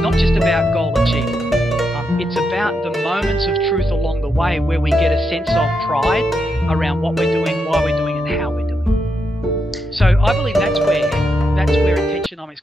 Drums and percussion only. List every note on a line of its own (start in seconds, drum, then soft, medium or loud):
10.00 darbuka dum medium
10.29 darbuka tek medium
10.56 darbuka tek medium
10.84 darbuka tek medium
11.13 darbuka tek medium
11.13 darbuka dum medium
11.41 darbuka tek medium
11.69 darbuka tek medium
11.97 darbuka tek medium